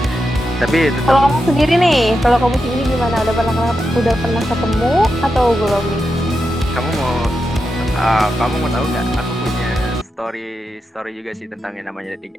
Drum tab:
HH |o-o-o-o-o-o-o-o-|o-o-o-o-o-o-o-o-|o-o-o-o-o-o-o-o-|o-o-o-o-o-o-o-o-|
SD |----o-------o---|----o--o----o---|----o--o----o--o|----o--o----o--o|
BD |o-o-------o---o-|o-o-------o---o-|o-o-------o---o-|o-o-------o---o-|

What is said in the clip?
tapi tetap... kalau kamu sendiri nih kalau kamu sendiri gimana udah pernah udah pernah ketemu atau belum nih kamu mau uh, kamu mau tahu nggak aku punya story story juga sih tentang yang namanya dating